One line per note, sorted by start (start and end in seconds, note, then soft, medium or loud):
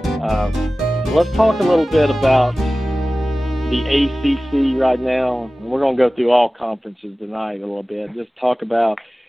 0.00 0.28 D#2 medium
0.00 0.14 D3 medium
0.00 0.15 B4 medium
0.05 0.14 F3 medium
0.05 0.14 B3 medium
0.05 0.14 D4 medium
0.05 0.15 G4 loud
0.29 0.69 F1 medium
0.29 0.47 F3 medium
0.29 0.47 C4 medium
0.29 0.47 D#4 medium
0.29 0.47 G#4 medium
0.29 0.54 D5 medium
0.54 0.64 F3 medium
0.54 0.64 C4 medium
0.54 0.65 D#4 medium
0.54 0.65 G#4 medium
0.54 0.79 C5 medium
0.79 1.01 A#1 medium
0.79 0.98 F3 medium
0.79 0.98 C4 medium
0.79 0.99 D#4 medium
0.79 0.99 G#4 medium
0.79 1.05 D#5 medium
1.04 1.28 C2 medium
1.04 1.16 F3 medium
1.04 1.17 C4 medium
1.04 1.17 D#4 medium
1.04 1.17 G#4 loud
1.04 1.20 D5 medium
1.20 2.22 C5 medium
1.32 1.79 D2 medium
1.32 1.53 D3 medium
1.32 1.53 F3 medium
1.32 1.53 C4 medium
1.32 1.54 D4 medium
1.32 1.54 G#4 medium
1.49 1.63 G#4 medium
1.62 1.73 D3 medium
1.62 1.73 F3 medium
1.62 1.73 C4 medium
1.62 1.73 D4 loud
1.62 1.79 G4 medium
1.62 1.74 G#4 loud
1.78 1.89 A#4 medium
1.90 2.18 G#1 medium
1.90 2.13 D3 medium
1.90 2.14 F3 medium
1.90 2.14 C4 medium
1.90 2.14 D4 medium
1.90 2.24 G#4 medium
1.90 2.14 G#4 medium
2.22 2.51 A#1 medium
2.22 2.36 D3 medium
2.22 2.36 F3 medium
2.22 2.36 C4 medium
2.22 2.36 D4 medium
2.22 2.56 F4 medium
2.22 2.36 G#4 medium
2.56 6.08 C2 medium
2.56 6.12 C3 medium
2.56 6.13 G3 medium
2.56 6.14 A#3 medium
2.56 6.08 D#4 medium
2.56 6.15 D#4 medium
2.56 6.15 G4 medium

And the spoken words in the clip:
Uh, let's talk a little bit about the ACC right now, and we're going to go through all conferences tonight a little bit. Just talk about